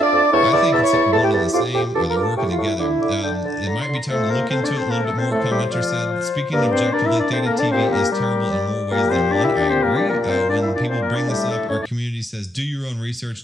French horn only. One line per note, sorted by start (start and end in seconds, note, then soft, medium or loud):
0.00 0.34 D4 loud
0.33 1.66 E4 loud
1.96 2.34 F4 medium
2.37 2.82 E4 medium
2.80 3.88 D4 medium
4.10 4.32 A3 medium
4.30 4.49 A#3 medium
4.50 4.63 C4 medium
4.64 4.70 D4 medium
4.77 4.92 C4 medium
4.90 5.04 A#3 medium
5.04 5.10 A3 medium
5.18 5.31 C4 medium
5.31 5.40 A3 medium
5.52 5.61 G3 medium
5.71 6.31 F3 medium
6.53 6.74 A#3 loud
6.72 6.94 C4 medium
6.92 7.07 D4 loud
7.06 7.21 E4 loud
7.20 7.32 D4 medium
7.32 7.48 C4 medium
7.46 7.61 A#3 loud
7.60 7.73 D4 loud
7.72 7.91 C4 loud
7.92 8.12 A#3 loud
8.12 8.70 G3 medium
8.92 9.10 A#3 medium
9.12 9.20 C4 medium
9.31 9.44 D4 loud
9.45 9.50 E4 loud
9.58 9.72 D4 loud
9.71 9.85 C4 medium
9.84 9.99 A#3 medium
9.97 10.09 D4 medium
10.10 10.19 A#3 medium
10.29 10.38 C4 medium
10.49 10.62 D4 loud
10.64 10.69 E4 medium
10.77 10.89 D4 medium
10.90 10.96 C4 medium
11.03 11.18 A#3 medium
11.16 11.32 D4 medium
11.30 11.52 G3 medium
11.50 11.69 A3 medium
11.70 11.76 C#4 medium